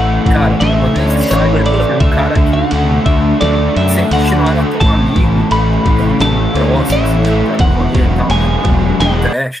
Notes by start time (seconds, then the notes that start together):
Already playing: A1 A2 E3 A3 F#5
0.26 A1 E3, kick, ride
0.60 A1 A3 E5, snare, ride
0.96 D2 C#4, ride
1.14 D5
1.31 A1 E3 C#5, ride
1.66 A3 D5, ride
2.00 D2 D3 E5, kick, ride
2.35 D2 D3, kick, ride
2.53 F#5
2.71 D2 A3, ride
3.06 D2 D3 E5, kick, ride
3.41 D2 A3 D5, snare, ride
3.75 F#2 D4 E5, ride
3.95 snare
4.11 D2 D3 F#5, ride
4.46 A3, ride
4.80 A1 A2 A5, kick, ride
5.16 A1 E3, kick, ride
5.51 A1 A3 B5, ride
5.85 A1 E3, kick, ride
6.20 A1 A3 A5, snare, ride
6.54 D2 C#4, ride
6.74 snare
6.90 A1 E3 E5, ride
7.25 A3, ride
7.59 E1 E2 F#5, kick, ride
7.93 E1 F#3, kick, ride
8.29 E1 G#3 G#5, ride
8.65 E1 F#3, kick, ride
9.00 E1 G#3 F#5, snare, ride